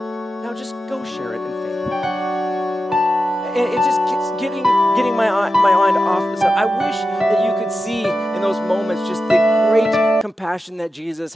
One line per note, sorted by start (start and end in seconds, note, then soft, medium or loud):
0.00 1.08 A3 medium
0.00 1.08 F#4 soft
0.00 2.86 C#5 medium
0.00 0.62 E5 medium
1.10 4.61 F#3 medium
1.10 4.61 D4 medium
1.91 2.09 G5 soft
2.03 3.64 F#5 medium
2.89 4.63 B4 medium
2.89 3.76 A5 medium
3.77 5.22 A5 medium
4.64 8.04 G3 medium
4.64 6.37 E4 medium
4.64 8.04 D5 medium
4.64 5.54 B5 medium
5.54 6.90 B5 medium
6.37 8.05 F#3 soft
6.37 6.86 G5 medium
6.80 8.41 F#5 medium
7.20 8.93 E5 medium
8.04 10.21 A3 medium
8.04 10.21 D4 medium
8.04 9.71 B4 medium
8.04 9.89 D5 medium
9.30 9.84 E5 loud
9.74 10.21 A4 medium
9.85 10.21 E5 medium
9.93 10.21 D5 medium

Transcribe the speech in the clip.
Now just go share it in faith. And it just getting, getting my, my mind off this stuff. I wish that you could see in those moments just the great compassion that Jesus